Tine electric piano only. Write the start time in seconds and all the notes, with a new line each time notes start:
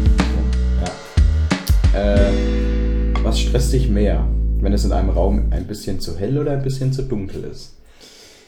Already playing: G3 A3 D#4 A4
2.13 A3 C4 E4
2.18 G4 B4